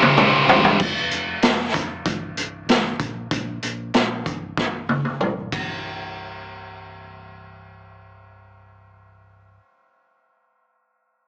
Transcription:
Already playing: C2 G2 C3
0.02 high tom
0.17 C1 C2 G2 C3, mid tom
0.47 C1 C2 G2 C3, floor tom
0.64 floor tom
0.79 F1, kick, crash
1.11 F1, closed hi-hat
1.42 F1, snare, closed hi-hat
1.73 F1, kick, closed hi-hat
2.05 C1, kick, closed hi-hat
2.36 C1, closed hi-hat
2.67 C1, snare, closed hi-hat
3.00 A#1, kick, closed hi-hat
3.31 A#1, kick, closed hi-hat
3.62 A#1, closed hi-hat
3.94 A#1, snare, closed hi-hat
4.26 C1, kick, closed hi-hat
4.57 C1, kick, snare
4.89 high tom
5.05 high tom
5.20 C1, mid tom
5.52 C1, kick, ride

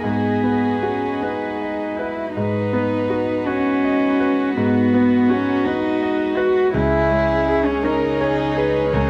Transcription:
Already playing: F#4 D#5
0.03 G#2 B3 G#4 B4
0.44 B3
0.82 C#4 F#4
1.22 D#4 B4
1.61 D#5
1.98 E4 B4
2.36 G#2 D#4 F#4 B4
2.73 B3
3.10 F#4
3.47 C#4 F#4 B4
3.84 D#5
4.20 B4
4.57 G#2 B3
4.94 B3
5.29 C#4 F#4
5.66 D#4 B4
6.03 D#5
6.37 F#4 B4
6.74 C#2 C#4 E4 G#4 C#5
7.11 G#3
7.49 G#4
7.66 C#4
7.84 C#4 D#4 A#4
8.21 G#4 C#5
8.57 G#4 B4
8.92 C#2 C#4 A#4

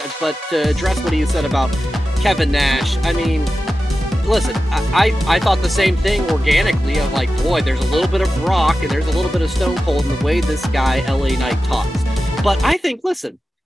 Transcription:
Already playing: C#3 E3 A3 E4 A4, riser
0.10 B4, snare, closed hi-hat
0.21 C#5 F#5
0.32 B4
0.42 C#5 F#5
0.53 B4
0.64 D3 F#3 B3 F#4 B4 D5 F#5, kick, closed hi-hat, crash, impact
0.75 B1 B4, closed hi-hat
0.86 B1 F#3 B4, open hi-hat
0.97 B3 D5 F#5, closed hi-hat
1.08 E4 B4, kick, clap, closed hi-hat
1.19 F#4 B4, closed hi-hat
1.29 B1 C#5 E5, open hi-hat
1.40 B2 B4, closed hi-hat
1.51 B3 B4, kick, closed hi-hat
1.62 A3 C#5 E5, closed hi-hat
1.73 B1 F#3 B4, open hi-hat, mid tom
1.84 B4, closed hi-hat, mid tom
1.95 A3 B4, kick, clap, closed hi-hat
2.05 F#4 C#5 E5, closed hi-hat
2.16 B1 B3 B4, open hi-hat
2.27 B2 B4 D5, closed hi-hat
2.38 G3 A3 B3 G4, kick, closed hi-hat
2.49 G1 G4, closed hi-hat
2.60 G1 F#3, open hi-hat
2.71 B3 G4
2.81 E4 B4 D5, kick, clap, closed hi-hat
2.92 F#4 G4, closed hi-hat
3.03 G1 G4, open hi-hat, mid tom
3.14 B2 B4 D5, closed hi-hat
3.25 B3 G4, kick, closed hi-hat, mid tom
3.36 A3 G4, closed hi-hat
3.47 G1 F#3 B4 D5, open hi-hat
3.58 G4, closed hi-hat
3.68 A3 G4, kick, clap, closed hi-hat
3.79 F#4 D5 F#5, closed hi-hat
3.90 G1 B3 G4, open hi-hat
4.01 B2 G4, closed hi-hat, mid tom
4.12 C#3 E3 B3 E4 A4 C#5 E5, kick, closed hi-hat
4.23 A1 A4, closed hi-hat
4.34 A1 F#3 A4, open hi-hat
4.45 B3 A4 F#5, closed hi-hat
4.55 E4 A4, kick, clap, closed hi-hat
4.66 F#4 A4, closed hi-hat
4.77 A1 A4 C#5, open hi-hat
4.88 B2 A4, closed hi-hat
4.99 B3 A4, kick, closed hi-hat
5.10 A3 A4 C#5, closed hi-hat
5.21 A1 F#3 A4, open hi-hat, mid tom
5.32 A4, closed hi-hat, mid tom
5.42 A3 A4, kick, clap, closed hi-hat
5.53 F#4 B4 D5, closed hi-hat
5.64 A1 B3 A4, open hi-hat
5.75 B2 E4 C#5, closed hi-hat
5.86 D3 G3 B3 E4 G4, kick, closed hi-hat
5.97 E1 E4, closed hi-hat
6.07 E1 F#3, open hi-hat
6.18 B3 E4, closed hi-hat
6.29 E4 G4 B4, kick, clap, closed hi-hat
6.40 E4 F#4, closed hi-hat
6.51 E1 E4, open hi-hat, mid tom
6.62 B2 E4 C#5, closed hi-hat
6.73 B3 E4, kick, closed hi-hat, mid tom
6.84 A3 E4, closed hi-hat
6.95 E1 F#3 G4 B4, open hi-hat
7.06 E4, closed hi-hat
7.16 A3 E4, kick, clap, closed hi-hat
7.27 F#4 A4, closed hi-hat
7.38 E1 B3 E4, open hi-hat
7.49 B2 E4, closed hi-hat, mid tom
7.60 F#3 B3 F#4 B4 D5 F#5, kick, closed hi-hat
7.71 B1 B4, closed hi-hat
7.81 B1 F#3 B4, open hi-hat
7.92 B3 D5 F#5, closed hi-hat
8.03 E4 B4, kick, clap, closed hi-hat
8.14 F#4 B4, closed hi-hat
8.25 B1 C#5 E5, open hi-hat
8.36 B2 B4, closed hi-hat
8.47 B3 B4, kick, closed hi-hat
8.58 A3 C#5 E5, closed hi-hat
8.68 B1 F#3 B4, open hi-hat, mid tom
8.79 B4, closed hi-hat, mid tom
8.90 A3 B4, kick, clap, closed hi-hat
9.01 F#4 C#5 E5, closed hi-hat
9.12 B1 B3 B4, open hi-hat
9.23 B2 B4 D5, closed hi-hat
9.33 B3 B4, kick, closed hi-hat
9.44 B1 B4, closed hi-hat
9.56 B1 F#3, open hi-hat
9.66 B3 B4, closed hi-hat
9.77 E4 A4 C#5, kick, clap, closed hi-hat
9.88 F#4 B4, closed hi-hat
9.99 B1 B4, open hi-hat, mid tom
10.10 B2 B4 D5, closed hi-hat
10.21 B3 B4, kick, closed hi-hat, mid tom
10.31 A3 B4, closed hi-hat
10.42 B1 F#3 B4 D5, open hi-hat
10.53 B4, closed hi-hat
10.64 A3 B4, kick, clap, closed hi-hat
10.75 F#4 D5 F#5, closed hi-hat
10.86 B1 B3 B4, open hi-hat
10.97 B2 B4, closed hi-hat, mid tom
11.07 C#3 E3 A3 B3 E4 A4 C#5 E5, kick, closed hi-hat
11.19 A1 A4, closed hi-hat
11.29 A1 F#3 A4, open hi-hat
11.40 B3 A4 F#5, closed hi-hat
11.51 E4 A4, kick, clap, closed hi-hat
11.62 F#4 A4, closed hi-hat
11.73 A1 A4 C#5, open hi-hat
11.84 B2 A4, closed hi-hat
11.95 B3 A4, kick, closed hi-hat
12.05 A3 A4 C#5, closed hi-hat
12.16 A1 F#3 A4, open hi-hat, mid tom
12.27 A4, closed hi-hat, mid tom
12.38 A3 A4, kick, clap, closed hi-hat
12.49 F#4 B4 D5, closed hi-hat
12.60 A1 B3 A4, open hi-hat

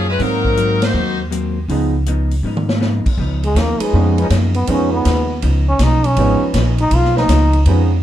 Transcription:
Already playing: F#2
0.09 G#3 C#4 F4 B4
0.19 G#2 F#3 A#3 C4 D#4 A#4, open hi-hat
0.45 kick
0.56 G#2 F#3 A#3 C4, closed hi-hat
0.82 A#3 D#4 F#4 C5, snare, ride
0.93 D#2 G#2 F#3 A#3 C4
1.31 G#2 F#3 A#3 C4, closed hi-hat
1.68 C#2 C#3 F3 G#3 B3 D#4, open hi-hat
2.06 C#3 F3 B3 D#4, closed hi-hat
2.31 open hi-hat
2.43 G#2 C#3 F3 B3 D#4
2.57 mid tom
2.69 snare
2.80 C#3 F3 B3 D#4, snare
3.06 muted upright bass stroke, kick, crash
3.17 C#2 C#3 F3 B3 D#4
3.43 G#3, ride
3.55 D#2 C#3 F3 B3 D#4, snare, hi-hat pedal, ride
3.59 A#3
3.80 F3 G#3 C#4 D#4 B4, muted upright bass stroke, ride
3.93 F2 C#3 F3 G#3 B3 C#4 D#4
4.18 F3 C#4 D#4 B4, ride
4.30 F#2 C#3 F3 B3 D#4, snare, hi-hat pedal, ride
4.54 B3, ride
4.67 F2 C#3 F3 G#3 B3 C#4 D#4 B4, ride
4.71 C#4
4.94 B3
5.05 D#2 C#3 F3 B3 D#4, snare, hi-hat pedal, ride
5.42 C#2 C#3 F3 B3 D#4, ride
5.69 C#4
5.79 B1 C#3 F3 B3 D#4, snare, hi-hat pedal, ride
5.84 D#4
6.04 C#4, ride
6.16 G#1 C#3 F3 G#3 B3 C#4 D#4 B4, ride
6.54 A#1 C#3 F3 B3 D#4, snare, hi-hat pedal, ride
6.78 D#4, ride
6.91 B1 C#3 F3 B3, ride
6.95 D#4 F4
7.04 snare
7.16 F3 C#4 D#4 B4, snare
7.28 C#2 C#3 F3 B3 D#4, snare, hi-hat pedal, ride
7.53 ride
7.66 F2 C#3 F3 G#3 B3 C#4 D#4 B4, ride

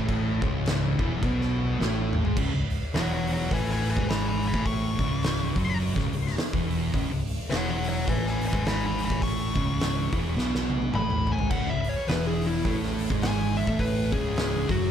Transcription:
Already playing: A1 A2 A3
0.08 kick, crash
0.42 C#1 C#2 C#3, kick
0.66 snare, crash
0.99 E1 E2 E3, kick
1.23 B1 B2 B3, kick, crash
1.41 snare
1.80 A1 A2 A3, snare
2.13 mid tom
2.25 G#1 G#2 G#3, floor tom
2.37 C#1 C#2 C#3, kick, crash
2.54 C#1 C#2
2.70 open hi-hat
2.94 E1 E2 E3 C#5 F#5, snare, open hi-hat
3.14 C#5 F#5
3.27 open hi-hat
3.33 C#5 F#5
3.51 A1 A2 A3 B4 G#5, kick, open hi-hat
3.70 B4 G#5, snare
3.85 open hi-hat
3.90 B4 G#5
3.97 G#1 G#2 G#3, kick
4.09 G#5 B5, snare, open hi-hat
4.28 G#5 B5
4.42 open hi-hat
4.47 G#5 B5
4.54 A1 A2 A3, kick
4.66 C#6, kick, open hi-hat
4.99 C#1 C#2 C#3, kick, open hi-hat
5.23 snare, open hi-hat
5.56 F#1 F#2 F#3, kick, open hi-hat
5.80 open hi-hat
5.96 C#1 C#2 C#3, kick, snare
6.13 C#1 C#2, open hi-hat
6.27 snare
6.37 snare, open hi-hat
6.53 E1 E2 E3, kick
6.71 open hi-hat
6.93 C#1 C#2 C#3, kick, open hi-hat
7.10 C#1 C#2
7.27 open hi-hat
7.50 E1 E2 E3 C#5 F#5, snare, open hi-hat
7.70 C#5 F#5
7.84 open hi-hat
7.88 C#5 F#5
8.07 A1 A2 A3 B4 G#5, kick, open hi-hat
8.27 B4 G#5, snare
8.41 open hi-hat
8.47 B4 G#5
8.52 G#1 G#2 G#3, kick
8.65 G#5 B5, snare, open hi-hat
8.86 G#5 B5
8.99 open hi-hat
9.04 G#5 B5
9.09 A1 A2 A3, kick
9.22 C#6, kick, open hi-hat
9.55 C#1 C#2 C#3, kick, open hi-hat
9.80 snare, open hi-hat
10.12 E1 E2 E3, kick, open hi-hat
10.35 B1 B2 B3, snare
10.55 snare
10.70 high tom
10.82 high tom
10.93 A1 A2 A3 B5, mid tom
11.10 mid tom
11.27 floor tom
11.32 G#5
11.39 G#1 G#2 G#3, floor tom
11.50 C#1 C#2 C#3 F#5, kick, crash
11.68 C#1 C#2 E5
11.84 open hi-hat
11.89 C#5
12.08 E1 E2 E3 B4, snare, open hi-hat
12.27 G#4
12.41 open hi-hat
12.46 E4
12.65 A1 A2 A3, kick, open hi-hat
12.83 snare
12.98 open hi-hat
13.10 G#1 G#2 G#3, kick
13.22 G#5, snare, open hi-hat
13.56 E5, open hi-hat
13.67 A1 A2 A3, kick
13.79 B4, kick, open hi-hat
14.12 C#1 C#2 C#3 G#4, kick, open hi-hat
14.36 snare, open hi-hat
14.69 F#1 F#2 F#3 F#4, kick, open hi-hat

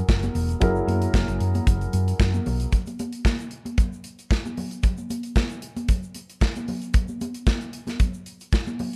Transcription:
Already playing: F#3 E4 G#4 A#4
0.09 F#1, kick, snare, muted conga, shaker
0.23 closed hi-hat, high conga, shaker
0.35 E1, open hi-hat, muted conga, high conga, shaker
0.49 closed hi-hat, shaker
0.60 F#1 F#3 E4 G#4 A#4, kick, closed hi-hat, low conga, shaker
0.75 shaker
0.87 F#2, closed hi-hat, high conga
1.02 closed hi-hat, shaker
1.14 F#1, kick, snare, high conga, shaker
1.28 F#1, closed hi-hat, shaker
1.40 F#2, closed hi-hat
1.55 closed hi-hat, high conga, shaker
1.67 F#1, kick, closed hi-hat, muted conga, low conga, shaker
1.81 closed hi-hat, shaker
1.93 F#2, closed hi-hat, muted conga, shaker
2.08 closed hi-hat, shaker
2.20 F#2, kick, snare, shaker
2.34 high conga, shaker
2.46 B1, open hi-hat, muted conga, high conga, low conga, shaker
2.60 closed hi-hat, shaker
2.72 kick, closed hi-hat, low conga, shaker
2.86 closed hi-hat, high conga, shaker
2.99 closed hi-hat, muted conga, high conga, shaker
3.13 closed hi-hat, shaker
3.25 kick, snare, muted conga, high conga, shaker
3.39 closed hi-hat, shaker
3.51 closed hi-hat, muted conga
3.65 closed hi-hat, high conga, shaker
3.78 kick, closed hi-hat, low conga, shaker
3.93 shaker
4.04 closed hi-hat, shaker
4.19 closed hi-hat, shaker
4.31 kick, snare, muted conga, shaker
4.45 high conga, shaker
4.57 open hi-hat, high conga, low conga
4.71 closed hi-hat, shaker
4.83 kick, closed hi-hat, muted conga, low conga, shaker
4.97 high conga, shaker
5.10 closed hi-hat, muted conga, high conga, shaker
5.23 closed hi-hat, shaker
5.36 kick, snare, muted conga, high conga, shaker
5.50 closed hi-hat, shaker
5.62 closed hi-hat, muted conga
5.76 closed hi-hat, high conga, shaker
5.88 kick, closed hi-hat, muted conga, low conga, shaker
6.03 shaker
6.15 closed hi-hat, muted conga, shaker
6.30 closed hi-hat, shaker
6.41 kick, snare, shaker
6.55 closed hi-hat, high conga, shaker
6.68 open hi-hat, high conga, low conga
6.82 closed hi-hat, shaker
6.94 kick, closed hi-hat, muted conga, low conga, shaker
7.08 high conga, shaker
7.21 closed hi-hat, muted conga, high conga, shaker
7.34 closed hi-hat, shaker
7.47 kick, snare, high conga, shaker
7.61 closed hi-hat, shaker
7.73 closed hi-hat
7.87 snare, closed hi-hat, high conga, shaker
8.00 kick, closed hi-hat, low conga, shaker
8.14 shaker
8.26 closed hi-hat, shaker
8.40 closed hi-hat, shaker
8.53 kick, snare, shaker
8.67 high conga, shaker
8.79 open hi-hat, muted conga, high conga, low conga

